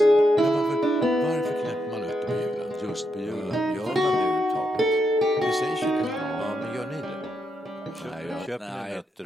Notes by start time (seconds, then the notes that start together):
Already playing: B2 D4 G#4
0.18 G#3
0.37 E3 E4
0.82 D4
1.01 E2 B3
1.45 G#3
1.65 E3 G#3
2.09 G#3
2.27 B2 G#3
2.70 G#3
2.89 E3
3.32 D4
3.51 B2 D#4
3.86 F4
3.96 F#4
4.13 D#3 D#4
4.55 D#4
4.75 F#2
4.79 A4
5.21 G4
5.37 D#3
5.41 F#4
5.82 D#4
6.00 A2 C#4
6.41 G3
6.61 E3 G3
7.03 G3
7.24 E2 G3
7.65 G3
7.86 E3
8.30 C#4